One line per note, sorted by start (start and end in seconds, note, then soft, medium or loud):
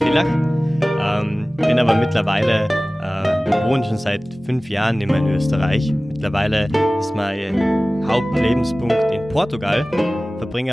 0.00 0.23 B1 medium
0.00 0.24 G3 soft
0.00 0.28 D4 medium
0.00 0.83 D#4 medium
0.00 0.29 G#4 soft
0.00 0.76 A#4 medium
0.00 0.23 D5 medium
0.00 0.23 F5 medium
0.25 1.81 C2 medium
0.25 1.57 D#3 soft
0.29 0.82 A#3 soft
0.82 1.60 G4 medium
0.82 1.89 A#4 medium
0.82 1.63 D5 medium
1.59 3.45 D#3 soft
1.59 1.90 A#3 soft
1.63 1.88 D#5 medium
1.86 3.16 G1 medium
1.86 2.37 G5 medium
1.90 3.45 A#4 medium
1.90 3.23 D#5 medium
2.42 2.65 C5 medium
2.70 3.18 D5 medium
3.20 3.44 F#1 medium
3.25 3.49 D#5 medium
3.46 4.77 F1 medium
3.46 5.07 F3 soft
3.46 3.53 G#3 soft
3.46 3.53 D#4 soft
3.52 5.07 G#4 medium
3.52 5.07 C5 medium
3.52 4.80 F5 medium
4.81 5.06 C2 medium
5.09 5.86 D2 medium
5.09 6.71 D3 soft
5.09 6.71 C4 soft
5.89 6.66 D2 medium
6.70 7.47 G1 medium
6.74 7.53 D4 medium
6.74 7.56 E4 medium
6.74 7.49 A4 medium
7.49 8.29 D2 medium
7.49 9.92 G3 soft
7.54 8.32 B3 soft
7.54 8.33 E4 soft
7.61 8.09 A4 soft
8.09 8.35 B4 medium
8.32 9.64 D2 medium
8.32 8.90 B3 soft
8.32 9.96 E4 soft
8.36 8.89 B4 medium
8.90 9.92 A4 medium
8.90 9.91 B4 medium
8.90 9.65 E5 medium
9.69 9.93 D2 medium
9.69 9.92 D5 medium
9.93 10.53 F2 medium
9.93 10.53 F3 soft
9.93 9.96 B4 soft
9.97 10.53 G#3 soft
9.97 10.53 D#4 soft
9.97 10.53 G#4 medium
9.97 10.53 C5 medium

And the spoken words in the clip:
Villach. Ähm, bin aber mittlerweile, äh, wohne schon seit fünf Jahren immer in Österreich. Mittlerweile ist mein Hauptlebenspunkt in Portugal, verbringe